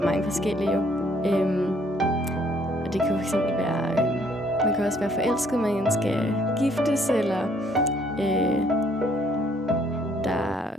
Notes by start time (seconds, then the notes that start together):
0.02 D2 D5
0.36 F#3
0.67 D4 E5
1.01 F#3
1.32 D4 D5
1.68 F#3
2.00 E1 E2 G5
2.36 E3
2.68 B3
3.00 D4 E5
3.33 B3 D5
3.67 E3
3.97 B1 B2 E5
4.30 B3
4.60 D4 F#5
4.93 F#4
5.24 D4 F#5 B5
5.30 D6
5.56 B3
5.85 A1 A2 E5
6.18 A3
6.48 B3
6.77 C#4 D5
7.09 B3 C#5
7.43 A3
7.75 D2 F#5
8.09 A3
8.41 D4
8.70 A3 E5
9.01 D4 B4
9.36 A3
9.68 E1 E2 E5
10.03 G3
10.34 B3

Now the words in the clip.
mange forskellige jo. Øh, og det kan for eksempel være, øh, man kan også være forelsket, man skal giftes, eller øh, der